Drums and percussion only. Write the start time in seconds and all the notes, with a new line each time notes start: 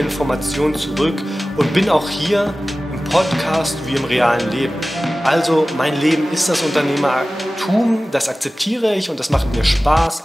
0.11 closed hi-hat
0.54 closed hi-hat
0.75 kick
0.97 closed hi-hat
1.40 closed hi-hat
1.61 snare
1.82 kick, closed hi-hat
2.25 kick, closed hi-hat
2.47 kick
2.68 closed hi-hat
3.11 kick, open hi-hat
3.32 snare
3.54 closed hi-hat
3.97 closed hi-hat
4.18 kick
4.40 closed hi-hat
4.82 open hi-hat
5.04 snare
5.25 kick, closed hi-hat
5.68 kick, closed hi-hat
5.90 kick
6.11 closed hi-hat
6.54 kick, open hi-hat
6.75 snare
6.97 closed hi-hat
7.40 closed hi-hat
9.32 kick, closed hi-hat
9.54 closed hi-hat
9.75 closed hi-hat
9.97 kick, open hi-hat